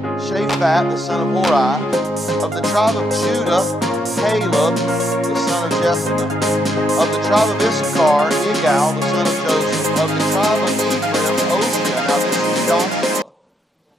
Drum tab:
HH |----------------|xxoxxxoxx-oxxxox|xxoxxxoxxooxxxox|xxoxxxoxx-oxxxo-|
SH |----------------|----------------|----------------|----------------|
CP |----x-------x---|----------------|----------------|----------------|
SD |----------------|o--o--o-o--o----|o--o--o-o-----o-|o-----o-o--o--o-|

HH |xxoxxxoxxooxxxox|xxoxxxoxx-oxxxox|xxoxxxoxxooxxxox|
SH |----------------|xx-xxx-xxx-xxx-x|xx-xxx-xxx-xxx-x|
CP |----------------|----------------|----------------|
SD |o--o--o-o-----o-|o-o-o-o-o-o-o-o-|o-o-o-o-o-o-o-o-|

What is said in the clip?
Shaphat, the son of Hori, of the tribe of Judah, Caleb, the son of Jephunneh, of the tribe of Issachar, Igal, the son of Joseph, of the tribe of Ephraim, Oshea, now this is Joshua,